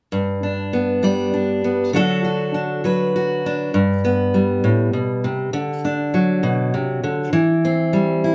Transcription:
0.12 1.93 G2 medium
0.43 1.33 D4 soft
0.73 1.63 B3 soft
1.03 1.90 G3 medium
1.03 1.96 D5 soft
1.34 1.96 D4 soft
1.64 1.90 B3 soft
1.93 3.70 D3 medium
1.93 2.83 F#3 medium
1.93 2.53 D4 medium
1.93 2.23 F#4 medium
1.93 2.85 A4 medium
2.24 3.14 F#4 soft
2.54 3.44 D4 soft
2.84 3.70 F#3 medium
2.84 3.71 B4 medium
3.16 3.71 F#4 soft
3.46 3.71 D4 soft
3.74 4.63 G2 medium
4.05 5.50 B3 soft
4.34 5.50 G3 soft
4.64 4.93 A2 medium
4.93 5.23 B2 soft
5.24 5.53 C3 medium
5.53 6.73 D3 medium
5.85 7.30 D4 soft
6.14 7.30 F#3 soft
6.43 6.73 B2 medium
6.74 7.03 C3 medium
7.03 7.32 D3 medium
7.33 8.35 E3 medium
7.65 8.35 C4 medium
7.93 8.35 G3 medium
8.24 8.35 E4 medium

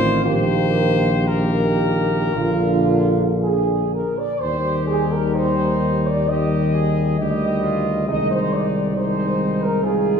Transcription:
0.00 0.25 A1 medium
0.00 0.25 D#3 medium
0.00 0.27 C4 medium
0.00 0.22 F4 medium
0.00 0.24 C5 loud
0.24 2.31 A#1 medium
0.24 1.28 D#3 medium
0.24 1.30 A#3 medium
0.24 1.27 G4 medium
0.24 1.29 C5 loud
1.28 2.33 D#3 medium
1.28 2.33 A#3 medium
1.28 2.32 G4 medium
1.28 3.39 A#4 medium
2.34 4.04 A#1 medium
2.34 4.04 D3 medium
2.34 4.05 A#3 medium
2.34 3.25 F4 medium
3.42 3.89 G#4 medium
3.94 4.18 A#4 medium
4.18 4.42 D5 medium
4.41 7.22 D#2 medium
4.41 6.26 D#3 medium
4.41 6.26 G3 medium
4.41 5.37 G4 medium
4.41 4.88 C5 medium
4.87 5.11 G#4 medium
5.12 5.36 A#4 medium
5.35 6.32 D#4 medium
5.35 6.05 C5 medium
6.07 6.30 D5 medium
6.28 7.18 D#3 medium
6.28 7.18 G3 medium
6.28 6.75 G4 medium
6.28 7.18 D#5 medium
6.74 7.19 G#4 medium
7.19 8.11 D2 medium
7.19 8.07 D#3 medium
7.19 8.10 G3 medium
7.19 7.66 G4 medium
7.19 8.07 D#5 medium
7.64 8.10 F4 medium
8.08 10.20 C2 medium
8.08 8.95 D#3 medium
8.08 8.96 G#3 medium
8.08 8.96 D#4 medium
8.08 8.31 D#5 medium
8.31 8.53 C5 medium
8.52 8.96 D5 medium
8.96 9.83 D#3 medium
8.96 9.82 G#3 medium
8.96 9.85 D#4 medium
8.96 9.61 C5 medium
9.63 9.85 A#4 medium
9.84 10.20 D#3 medium
9.84 10.20 G#3 medium
9.84 10.20 F4 medium
9.84 10.20 G#4 medium

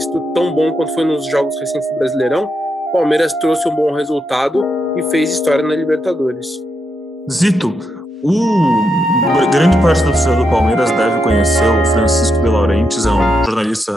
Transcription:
0.00 4.55 C#4 medium
0.00 4.56 F4 medium
0.00 4.56 G#4 medium
0.00 4.59 D#5 medium
0.00 0.54 G5 medium
0.52 1.14 F5 medium
1.12 2.21 D#5 medium
2.21 2.31 G#5 medium
2.29 2.88 G5 medium
2.86 4.31 F5 medium
4.55 9.20 C4 medium
4.55 9.22 G#4 medium
4.60 9.23 A#4 medium
4.60 9.24 D#5 medium
8.39 9.29 A#5 loud
9.23 10.82 C#4 medium
9.23 10.83 F4 medium
9.27 10.85 G#4 medium
9.27 10.86 D#5 medium
9.27 9.58 G5 loud
9.57 9.87 F5 loud
9.71 10.10 D#2 loud
9.86 10.16 D#5 loud
10.13 10.54 D#2 loud
10.13 10.45 F5 loud
10.43 10.74 G5 loud
10.59 10.70 D#2 medium
10.72 11.32 F5 loud
10.86 11.00 C#4 medium
10.86 11.01 F4 medium
10.86 11.01 G#4 medium
10.86 11.02 F5 loud
11.30 12.00 D#2 medium
11.30 11.90 D#5 loud
11.55 13.15 C#4 medium
11.55 13.17 F4 medium
11.60 13.18 G#4 medium
11.60 13.19 D#5 medium
11.88 12.47 C#5 medium
12.04 12.43 D#2 loud
12.45 12.87 D#2 loud
13.04 13.45 A#1 loud
13.04 13.46 A#5 loud
13.18 13.33 C#4 loud
13.18 13.33 F4 medium
13.18 13.34 G#4 medium
13.22 13.35 F5 loud

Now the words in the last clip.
sido tão bom quanto foi nos jogos recentes do Brasileirão, o Palmeiras trouxe um bom resultado e fez história na Libertadores. Zito, o grande parte do torcedor do Palmeiras deve conhecer o Francisco de Laurentiis, é um jornalista,